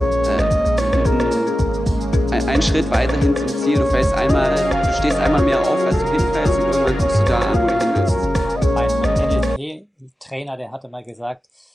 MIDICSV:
0, 0, Header, 1, 6, 480
1, 0, Start_track
1, 0, Key_signature, -5, "minor"
1, 0, Tempo, 540541
1, 1893, Time_signature, 4, 2, 24, 8
1, 8492, End_track
2, 0, Start_track
2, 0, Title_t, "Muted trumpet"
2, 0, Program_c, 0, 59
2, 0, Note_on_c, 0, 73, 109
2, 354, Note_on_c, 0, 75, 111
2, 368, Note_off_c, 0, 73, 0
2, 702, Note_on_c, 0, 73, 100
2, 715, Note_off_c, 0, 75, 0
2, 941, Note_on_c, 0, 70, 91
2, 955, Note_off_c, 0, 73, 0
2, 1657, Note_off_c, 0, 70, 0
2, 3341, Note_on_c, 0, 73, 105
2, 3820, Note_on_c, 0, 75, 118
2, 3833, Note_off_c, 0, 73, 0
2, 4189, Note_off_c, 0, 75, 0
2, 4193, Note_on_c, 0, 77, 120
2, 4541, Note_on_c, 0, 75, 107
2, 4554, Note_off_c, 0, 77, 0
2, 4774, Note_off_c, 0, 75, 0
2, 4779, Note_on_c, 0, 73, 111
2, 5000, Note_off_c, 0, 73, 0
2, 5020, Note_on_c, 0, 73, 105
2, 5240, Note_off_c, 0, 73, 0
2, 5261, Note_on_c, 0, 70, 102
2, 5704, Note_off_c, 0, 70, 0
2, 5743, Note_on_c, 0, 73, 105
2, 5961, Note_off_c, 0, 73, 0
2, 5981, Note_on_c, 0, 73, 98
2, 6087, Note_off_c, 0, 73, 0
2, 6222, Note_on_c, 0, 73, 103
2, 6665, Note_off_c, 0, 73, 0
2, 6703, Note_on_c, 0, 77, 110
2, 7182, Note_on_c, 0, 70, 94
2, 7195, Note_off_c, 0, 77, 0
2, 7604, Note_on_c, 0, 75, 73
2, 7617, Note_off_c, 0, 70, 0
2, 7661, Note_on_c, 0, 73, 105
2, 7674, Note_off_c, 0, 75, 0
2, 8034, Note_on_c, 0, 75, 100
2, 8047, Note_off_c, 0, 73, 0
2, 8378, Note_off_c, 0, 75, 0
2, 8382, Note_on_c, 0, 73, 90
2, 8492, Note_off_c, 0, 73, 0
2, 8492, End_track
3, 0, Start_track
3, 0, Title_t, "Marimba"
3, 0, Program_c, 1, 12
3, 0, Note_on_c, 1, 61, 94
3, 0, Note_on_c, 1, 68, 85
3, 0, Note_on_c, 1, 70, 100
3, 417, Note_off_c, 1, 61, 0
3, 418, Note_off_c, 1, 68, 0
3, 420, Note_off_c, 1, 70, 0
3, 930, Note_on_c, 1, 61, 96
3, 933, Note_on_c, 1, 68, 88
3, 936, Note_on_c, 1, 70, 103
3, 1067, Note_off_c, 1, 61, 0
3, 1068, Note_off_c, 1, 68, 0
3, 1069, Note_off_c, 1, 70, 0
3, 1302, Note_on_c, 1, 61, 79
3, 1305, Note_on_c, 1, 68, 71
3, 1307, Note_on_c, 1, 70, 83
3, 1415, Note_off_c, 1, 61, 0
3, 1416, Note_off_c, 1, 68, 0
3, 1418, Note_off_c, 1, 70, 0
3, 1890, Note_on_c, 1, 61, 98
3, 1893, Note_on_c, 1, 68, 82
3, 1895, Note_on_c, 1, 70, 105
3, 2337, Note_off_c, 1, 61, 0
3, 2339, Note_off_c, 1, 68, 0
3, 2340, Note_off_c, 1, 70, 0
3, 2850, Note_on_c, 1, 61, 100
3, 2853, Note_on_c, 1, 68, 92
3, 2855, Note_on_c, 1, 70, 106
3, 2987, Note_off_c, 1, 61, 0
3, 2988, Note_off_c, 1, 68, 0
3, 2989, Note_off_c, 1, 70, 0
3, 3222, Note_on_c, 1, 61, 77
3, 3225, Note_on_c, 1, 68, 73
3, 3228, Note_on_c, 1, 70, 87
3, 3335, Note_off_c, 1, 61, 0
3, 3337, Note_off_c, 1, 68, 0
3, 3338, Note_off_c, 1, 70, 0
3, 3810, Note_on_c, 1, 65, 98
3, 3813, Note_on_c, 1, 66, 90
3, 3815, Note_on_c, 1, 70, 108
3, 4257, Note_off_c, 1, 65, 0
3, 4259, Note_off_c, 1, 66, 0
3, 4260, Note_off_c, 1, 70, 0
3, 4770, Note_on_c, 1, 65, 98
3, 4773, Note_on_c, 1, 66, 88
3, 4776, Note_on_c, 1, 70, 103
3, 4907, Note_off_c, 1, 65, 0
3, 4908, Note_off_c, 1, 66, 0
3, 4909, Note_off_c, 1, 70, 0
3, 5142, Note_on_c, 1, 65, 76
3, 5145, Note_on_c, 1, 66, 74
3, 5147, Note_on_c, 1, 70, 84
3, 5255, Note_off_c, 1, 65, 0
3, 5256, Note_off_c, 1, 66, 0
3, 5258, Note_off_c, 1, 70, 0
3, 5729, Note_on_c, 1, 65, 96
3, 5732, Note_on_c, 1, 66, 90
3, 5734, Note_on_c, 1, 70, 103
3, 6177, Note_off_c, 1, 65, 0
3, 6178, Note_off_c, 1, 66, 0
3, 6179, Note_off_c, 1, 70, 0
3, 6690, Note_on_c, 1, 65, 99
3, 6693, Note_on_c, 1, 66, 90
3, 6695, Note_on_c, 1, 70, 108
3, 6826, Note_off_c, 1, 65, 0
3, 6828, Note_off_c, 1, 66, 0
3, 6829, Note_off_c, 1, 70, 0
3, 7063, Note_on_c, 1, 65, 77
3, 7065, Note_on_c, 1, 66, 71
3, 7068, Note_on_c, 1, 70, 82
3, 7176, Note_off_c, 1, 65, 0
3, 7177, Note_off_c, 1, 66, 0
3, 7178, Note_off_c, 1, 70, 0
3, 7651, Note_on_c, 1, 61, 93
3, 7653, Note_on_c, 1, 68, 85
3, 7656, Note_on_c, 1, 70, 105
3, 8097, Note_off_c, 1, 61, 0
3, 8099, Note_off_c, 1, 68, 0
3, 8100, Note_off_c, 1, 70, 0
3, 8492, End_track
4, 0, Start_track
4, 0, Title_t, "Analog synth pad"
4, 0, Program_c, 2, 89
4, 0, Note_on_c, 2, 56, 83
4, 0, Note_on_c, 2, 58, 76
4, 0, Note_on_c, 2, 61, 87
4, 3538, Note_off_c, 2, 56, 0
4, 3538, Note_off_c, 2, 58, 0
4, 3573, Note_on_c, 2, 68, 72
4, 3573, Note_on_c, 2, 70, 86
4, 3573, Note_on_c, 2, 77, 74
4, 3574, Note_on_c, 2, 54, 77
4, 7618, Note_off_c, 2, 54, 0
4, 7618, Note_off_c, 2, 68, 0
4, 7618, Note_off_c, 2, 70, 0
4, 7618, Note_off_c, 2, 77, 0
4, 7655, Note_on_c, 2, 56, 79
4, 7655, Note_on_c, 2, 58, 74
4, 8492, Note_off_c, 2, 56, 0
4, 8492, Note_off_c, 2, 58, 0
4, 8492, Note_off_c, 2, 61, 0
4, 8492, End_track
5, 0, Start_track
5, 0, Title_t, "Log drum bass"
5, 0, Program_c, 3, 39
5, 0, Note_on_c, 3, 34, 109
5, 319, Note_off_c, 3, 34, 0
5, 344, Note_on_c, 3, 32, 95
5, 567, Note_off_c, 3, 32, 0
5, 584, Note_on_c, 3, 34, 93
5, 807, Note_off_c, 3, 34, 0
5, 825, Note_on_c, 3, 34, 104
5, 1148, Note_off_c, 3, 34, 0
5, 1414, Note_on_c, 3, 32, 99
5, 1637, Note_off_c, 3, 32, 0
5, 1655, Note_on_c, 3, 32, 96
5, 1877, Note_off_c, 3, 32, 0
5, 1893, Note_on_c, 3, 34, 97
5, 2238, Note_off_c, 3, 34, 0
5, 2264, Note_on_c, 3, 32, 88
5, 2588, Note_off_c, 3, 32, 0
5, 2612, Note_on_c, 3, 34, 94
5, 3058, Note_off_c, 3, 34, 0
5, 3465, Note_on_c, 3, 32, 103
5, 3565, Note_off_c, 3, 32, 0
5, 3575, Note_on_c, 3, 30, 103
5, 3797, Note_off_c, 3, 30, 0
5, 3813, Note_on_c, 3, 30, 112
5, 4159, Note_off_c, 3, 30, 0
5, 4185, Note_on_c, 3, 29, 85
5, 4408, Note_off_c, 3, 29, 0
5, 4425, Note_on_c, 3, 30, 96
5, 4648, Note_off_c, 3, 30, 0
5, 4665, Note_on_c, 3, 30, 98
5, 4988, Note_off_c, 3, 30, 0
5, 5254, Note_on_c, 3, 29, 100
5, 5476, Note_off_c, 3, 29, 0
5, 5496, Note_on_c, 3, 29, 101
5, 5717, Note_off_c, 3, 29, 0
5, 5733, Note_on_c, 3, 30, 108
5, 6078, Note_off_c, 3, 30, 0
5, 6105, Note_on_c, 3, 29, 91
5, 6428, Note_off_c, 3, 29, 0
5, 6453, Note_on_c, 3, 32, 86
5, 6899, Note_off_c, 3, 32, 0
5, 7306, Note_on_c, 3, 30, 100
5, 7406, Note_off_c, 3, 30, 0
5, 7416, Note_on_c, 3, 29, 93
5, 7638, Note_off_c, 3, 29, 0
5, 7654, Note_on_c, 3, 34, 110
5, 7999, Note_off_c, 3, 34, 0
5, 8027, Note_on_c, 3, 32, 95
5, 8249, Note_off_c, 3, 32, 0
5, 8266, Note_on_c, 3, 34, 94
5, 8489, Note_off_c, 3, 34, 0
5, 8492, End_track
6, 0, Start_track
6, 0, Title_t, "Drums"
6, 104, Note_on_c, 9, 82, 56
6, 193, Note_off_c, 9, 82, 0
6, 214, Note_on_c, 9, 46, 58
6, 214, Note_on_c, 9, 82, 98
6, 302, Note_off_c, 9, 46, 0
6, 302, Note_off_c, 9, 82, 0
6, 344, Note_on_c, 9, 37, 96
6, 346, Note_on_c, 9, 82, 60
6, 433, Note_off_c, 9, 37, 0
6, 434, Note_off_c, 9, 82, 0
6, 452, Note_on_c, 9, 36, 95
6, 453, Note_on_c, 9, 82, 87
6, 541, Note_off_c, 9, 36, 0
6, 542, Note_off_c, 9, 82, 0
6, 583, Note_on_c, 9, 82, 55
6, 672, Note_off_c, 9, 82, 0
6, 689, Note_on_c, 9, 46, 52
6, 689, Note_on_c, 9, 82, 86
6, 693, Note_on_c, 9, 37, 100
6, 778, Note_off_c, 9, 46, 0
6, 778, Note_off_c, 9, 82, 0
6, 782, Note_off_c, 9, 37, 0
6, 824, Note_on_c, 9, 82, 58
6, 826, Note_on_c, 9, 37, 102
6, 913, Note_off_c, 9, 82, 0
6, 915, Note_off_c, 9, 37, 0
6, 935, Note_on_c, 9, 36, 115
6, 935, Note_on_c, 9, 82, 83
6, 1024, Note_off_c, 9, 36, 0
6, 1024, Note_off_c, 9, 82, 0
6, 1064, Note_on_c, 9, 37, 91
6, 1065, Note_on_c, 9, 82, 55
6, 1153, Note_off_c, 9, 37, 0
6, 1154, Note_off_c, 9, 82, 0
6, 1169, Note_on_c, 9, 46, 61
6, 1169, Note_on_c, 9, 82, 108
6, 1257, Note_off_c, 9, 46, 0
6, 1257, Note_off_c, 9, 82, 0
6, 1305, Note_on_c, 9, 82, 51
6, 1393, Note_off_c, 9, 82, 0
6, 1412, Note_on_c, 9, 82, 80
6, 1414, Note_on_c, 9, 36, 95
6, 1500, Note_off_c, 9, 82, 0
6, 1503, Note_off_c, 9, 36, 0
6, 1544, Note_on_c, 9, 82, 53
6, 1633, Note_off_c, 9, 82, 0
6, 1654, Note_on_c, 9, 46, 53
6, 1654, Note_on_c, 9, 82, 91
6, 1655, Note_on_c, 9, 36, 92
6, 1743, Note_off_c, 9, 46, 0
6, 1743, Note_off_c, 9, 82, 0
6, 1744, Note_off_c, 9, 36, 0
6, 1783, Note_on_c, 9, 82, 61
6, 1872, Note_off_c, 9, 82, 0
6, 1893, Note_on_c, 9, 36, 127
6, 1893, Note_on_c, 9, 82, 86
6, 1982, Note_off_c, 9, 36, 0
6, 1982, Note_off_c, 9, 82, 0
6, 2024, Note_on_c, 9, 82, 55
6, 2113, Note_off_c, 9, 82, 0
6, 2134, Note_on_c, 9, 46, 58
6, 2134, Note_on_c, 9, 82, 96
6, 2223, Note_off_c, 9, 46, 0
6, 2223, Note_off_c, 9, 82, 0
6, 2264, Note_on_c, 9, 37, 96
6, 2266, Note_on_c, 9, 82, 62
6, 2353, Note_off_c, 9, 37, 0
6, 2355, Note_off_c, 9, 82, 0
6, 2372, Note_on_c, 9, 36, 93
6, 2374, Note_on_c, 9, 82, 90
6, 2461, Note_off_c, 9, 36, 0
6, 2463, Note_off_c, 9, 82, 0
6, 2502, Note_on_c, 9, 82, 54
6, 2591, Note_off_c, 9, 82, 0
6, 2609, Note_on_c, 9, 46, 48
6, 2609, Note_on_c, 9, 82, 89
6, 2613, Note_on_c, 9, 37, 105
6, 2698, Note_off_c, 9, 46, 0
6, 2698, Note_off_c, 9, 82, 0
6, 2702, Note_off_c, 9, 37, 0
6, 2744, Note_on_c, 9, 82, 60
6, 2746, Note_on_c, 9, 37, 104
6, 2832, Note_off_c, 9, 82, 0
6, 2835, Note_off_c, 9, 37, 0
6, 2855, Note_on_c, 9, 36, 115
6, 2855, Note_on_c, 9, 82, 80
6, 2943, Note_off_c, 9, 36, 0
6, 2944, Note_off_c, 9, 82, 0
6, 2985, Note_on_c, 9, 37, 91
6, 2986, Note_on_c, 9, 82, 58
6, 3074, Note_off_c, 9, 37, 0
6, 3074, Note_off_c, 9, 82, 0
6, 3090, Note_on_c, 9, 46, 60
6, 3090, Note_on_c, 9, 82, 104
6, 3179, Note_off_c, 9, 46, 0
6, 3179, Note_off_c, 9, 82, 0
6, 3225, Note_on_c, 9, 82, 52
6, 3314, Note_off_c, 9, 82, 0
6, 3332, Note_on_c, 9, 82, 75
6, 3334, Note_on_c, 9, 36, 97
6, 3421, Note_off_c, 9, 82, 0
6, 3423, Note_off_c, 9, 36, 0
6, 3465, Note_on_c, 9, 82, 53
6, 3554, Note_off_c, 9, 82, 0
6, 3575, Note_on_c, 9, 46, 53
6, 3575, Note_on_c, 9, 82, 90
6, 3576, Note_on_c, 9, 36, 93
6, 3664, Note_off_c, 9, 36, 0
6, 3664, Note_off_c, 9, 46, 0
6, 3664, Note_off_c, 9, 82, 0
6, 3704, Note_on_c, 9, 82, 64
6, 3793, Note_off_c, 9, 82, 0
6, 3813, Note_on_c, 9, 36, 124
6, 3814, Note_on_c, 9, 82, 88
6, 3902, Note_off_c, 9, 36, 0
6, 3903, Note_off_c, 9, 82, 0
6, 3945, Note_on_c, 9, 82, 57
6, 4034, Note_off_c, 9, 82, 0
6, 4055, Note_on_c, 9, 46, 58
6, 4055, Note_on_c, 9, 82, 99
6, 4143, Note_off_c, 9, 46, 0
6, 4143, Note_off_c, 9, 82, 0
6, 4185, Note_on_c, 9, 37, 96
6, 4186, Note_on_c, 9, 82, 60
6, 4273, Note_off_c, 9, 37, 0
6, 4275, Note_off_c, 9, 82, 0
6, 4292, Note_on_c, 9, 36, 91
6, 4294, Note_on_c, 9, 82, 87
6, 4381, Note_off_c, 9, 36, 0
6, 4383, Note_off_c, 9, 82, 0
6, 4423, Note_on_c, 9, 82, 56
6, 4512, Note_off_c, 9, 82, 0
6, 4530, Note_on_c, 9, 46, 51
6, 4530, Note_on_c, 9, 82, 86
6, 4533, Note_on_c, 9, 37, 107
6, 4618, Note_off_c, 9, 46, 0
6, 4618, Note_off_c, 9, 82, 0
6, 4622, Note_off_c, 9, 37, 0
6, 4664, Note_on_c, 9, 82, 60
6, 4666, Note_on_c, 9, 37, 100
6, 4753, Note_off_c, 9, 82, 0
6, 4755, Note_off_c, 9, 37, 0
6, 4775, Note_on_c, 9, 36, 119
6, 4776, Note_on_c, 9, 82, 83
6, 4864, Note_off_c, 9, 36, 0
6, 4865, Note_off_c, 9, 82, 0
6, 4905, Note_on_c, 9, 37, 95
6, 4906, Note_on_c, 9, 82, 57
6, 4994, Note_off_c, 9, 37, 0
6, 4994, Note_off_c, 9, 82, 0
6, 5009, Note_on_c, 9, 46, 58
6, 5009, Note_on_c, 9, 82, 105
6, 5098, Note_off_c, 9, 46, 0
6, 5098, Note_off_c, 9, 82, 0
6, 5144, Note_on_c, 9, 82, 52
6, 5233, Note_off_c, 9, 82, 0
6, 5252, Note_on_c, 9, 82, 80
6, 5254, Note_on_c, 9, 36, 98
6, 5341, Note_off_c, 9, 82, 0
6, 5343, Note_off_c, 9, 36, 0
6, 5385, Note_on_c, 9, 82, 52
6, 5474, Note_off_c, 9, 82, 0
6, 5495, Note_on_c, 9, 46, 53
6, 5495, Note_on_c, 9, 82, 91
6, 5496, Note_on_c, 9, 36, 88
6, 5584, Note_off_c, 9, 36, 0
6, 5584, Note_off_c, 9, 46, 0
6, 5584, Note_off_c, 9, 82, 0
6, 5624, Note_on_c, 9, 82, 63
6, 5713, Note_off_c, 9, 82, 0
6, 5733, Note_on_c, 9, 36, 119
6, 5733, Note_on_c, 9, 82, 89
6, 5822, Note_off_c, 9, 36, 0
6, 5822, Note_off_c, 9, 82, 0
6, 5864, Note_on_c, 9, 82, 53
6, 5953, Note_off_c, 9, 82, 0
6, 5974, Note_on_c, 9, 46, 57
6, 5974, Note_on_c, 9, 82, 101
6, 6063, Note_off_c, 9, 46, 0
6, 6063, Note_off_c, 9, 82, 0
6, 6104, Note_on_c, 9, 37, 94
6, 6105, Note_on_c, 9, 82, 57
6, 6193, Note_off_c, 9, 37, 0
6, 6194, Note_off_c, 9, 82, 0
6, 6212, Note_on_c, 9, 36, 95
6, 6214, Note_on_c, 9, 82, 92
6, 6301, Note_off_c, 9, 36, 0
6, 6302, Note_off_c, 9, 82, 0
6, 6343, Note_on_c, 9, 82, 53
6, 6344, Note_on_c, 9, 45, 95
6, 6431, Note_off_c, 9, 82, 0
6, 6433, Note_off_c, 9, 45, 0
6, 6449, Note_on_c, 9, 46, 50
6, 6449, Note_on_c, 9, 82, 83
6, 6453, Note_on_c, 9, 37, 107
6, 6538, Note_off_c, 9, 46, 0
6, 6538, Note_off_c, 9, 82, 0
6, 6542, Note_off_c, 9, 37, 0
6, 6584, Note_on_c, 9, 82, 61
6, 6586, Note_on_c, 9, 37, 100
6, 6672, Note_off_c, 9, 82, 0
6, 6675, Note_off_c, 9, 37, 0
6, 6694, Note_on_c, 9, 82, 79
6, 6695, Note_on_c, 9, 36, 118
6, 6783, Note_off_c, 9, 82, 0
6, 6784, Note_off_c, 9, 36, 0
6, 6823, Note_on_c, 9, 37, 89
6, 6824, Note_on_c, 9, 82, 57
6, 6912, Note_off_c, 9, 37, 0
6, 6913, Note_off_c, 9, 82, 0
6, 6929, Note_on_c, 9, 46, 59
6, 6929, Note_on_c, 9, 82, 102
6, 6933, Note_on_c, 9, 37, 87
6, 7018, Note_off_c, 9, 46, 0
6, 7018, Note_off_c, 9, 82, 0
6, 7022, Note_off_c, 9, 37, 0
6, 7064, Note_on_c, 9, 82, 51
6, 7065, Note_on_c, 9, 45, 67
6, 7153, Note_off_c, 9, 82, 0
6, 7154, Note_off_c, 9, 45, 0
6, 7172, Note_on_c, 9, 82, 79
6, 7175, Note_on_c, 9, 36, 98
6, 7261, Note_off_c, 9, 82, 0
6, 7264, Note_off_c, 9, 36, 0
6, 7305, Note_on_c, 9, 82, 54
6, 7394, Note_off_c, 9, 82, 0
6, 7415, Note_on_c, 9, 37, 94
6, 7416, Note_on_c, 9, 36, 89
6, 7416, Note_on_c, 9, 46, 54
6, 7416, Note_on_c, 9, 82, 90
6, 7504, Note_off_c, 9, 37, 0
6, 7504, Note_off_c, 9, 46, 0
6, 7504, Note_off_c, 9, 82, 0
6, 7505, Note_off_c, 9, 36, 0
6, 7545, Note_on_c, 9, 82, 62
6, 7634, Note_off_c, 9, 82, 0
6, 7654, Note_on_c, 9, 36, 122
6, 7655, Note_on_c, 9, 82, 86
6, 7743, Note_off_c, 9, 36, 0
6, 7744, Note_off_c, 9, 82, 0
6, 7786, Note_on_c, 9, 82, 54
6, 7875, Note_off_c, 9, 82, 0
6, 7896, Note_on_c, 9, 46, 57
6, 7896, Note_on_c, 9, 82, 100
6, 7985, Note_off_c, 9, 46, 0
6, 7985, Note_off_c, 9, 82, 0
6, 8026, Note_on_c, 9, 37, 95
6, 8028, Note_on_c, 9, 82, 62
6, 8115, Note_off_c, 9, 37, 0
6, 8116, Note_off_c, 9, 82, 0
6, 8134, Note_on_c, 9, 36, 92
6, 8136, Note_on_c, 9, 82, 90
6, 8222, Note_off_c, 9, 36, 0
6, 8224, Note_off_c, 9, 82, 0
6, 8264, Note_on_c, 9, 82, 57
6, 8353, Note_off_c, 9, 82, 0
6, 8371, Note_on_c, 9, 46, 50
6, 8371, Note_on_c, 9, 82, 84
6, 8375, Note_on_c, 9, 37, 98
6, 8460, Note_off_c, 9, 46, 0
6, 8460, Note_off_c, 9, 82, 0
6, 8464, Note_off_c, 9, 37, 0
6, 8492, End_track
0, 0, End_of_file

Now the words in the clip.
äh, ein Schritt weiterhin zum Ziel. Du fällst einmal, du stehst einmal mehr auf, als du hinfällst und irgendwann kommst du da an, wo du hin willst. Mein NLP-Trainer, der hatte mal gesagt,